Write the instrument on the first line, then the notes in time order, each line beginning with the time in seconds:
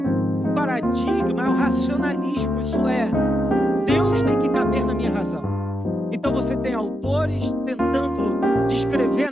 grand piano
0.04 G#2 D#3 F3 C4
0.44 F3 G#3 C4 D#4
0.83 D#2 C4 F4
1.07 G4
1.20 F3 G#3 C4 F4
1.46 F3 F#3 C4
1.61 D#2
1.98 F#3 C#4 D#4 F4
2.36 D2
2.73 F#3 A3 C4 D4 E4
3.12 C#2 G#3 C4 D#4
3.50 F3 A#3 C4 C#4 D#4 G4
3.88 G#1 C3 C4 F4 G#4
4.13 A#4
4.24 F3 A#3 C4 C#4 D#4 G#4
4.54 G#3 C4 F4
4.64 D2
5.04 F3 C4 D4
5.44 G2
5.85 F3 G3 B3 D#4
6.23 C2 G3 A#3 D#4
6.64 A#3 C4 D#4
7.03 G1
7.41 A#3 C4 D#4
7.79 D#2 A#3 C#4 F4
8.18 G3 C4 C#4 D#4 F4
8.42 A#3 C#4 G4
8.55 A#1
8.94 G3 C4 C#4 D#4 F4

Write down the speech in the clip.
o paradigma é o racionalismo, isso é, Deus tem que caber na minha razão. Então você tem autores tentando descrever a